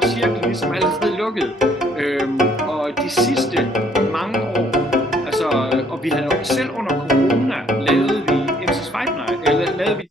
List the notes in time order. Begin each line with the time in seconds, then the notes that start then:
0.02 A#2 G4 G5
0.23 A2 F4
0.43 A#2
0.63 D3
0.82 D#4 A#4
1.02 F4
1.41 G4
1.61 C3 A4 C5
1.81 F4
2.20 G4
2.40 A2 F#4
2.59 D#4
2.97 D4
3.17 A#2 F#4
3.37 C3
3.57 A#2 G4
3.75 A2
3.96 G2 A4 D5
4.34 A2
4.55 A#2
4.74 D3 F4 F5
4.93 C3 E4
5.13 F4 A5
5.33 A4
5.52 A#2
5.72 C3
6.11 D3
6.31 E3 G4 D5
6.50 C3
6.90 D3
7.10 C#3 E4 E5
7.30 A#2
7.69 A2
7.88 C#3 F4 C#5
8.09 G4
8.28 D3 F4
8.48 E4
8.68 E3 D4 D5
9.07 E4
9.28 F4
9.46 D3 A4 F#5
9.67 G4
9.87 D#3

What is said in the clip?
cirklen ligesom allerede lukket. Øhm, og de sidste mange år, altså, og vi havde selv under corona, lavet vi MC's Fight Night, eller lavede vi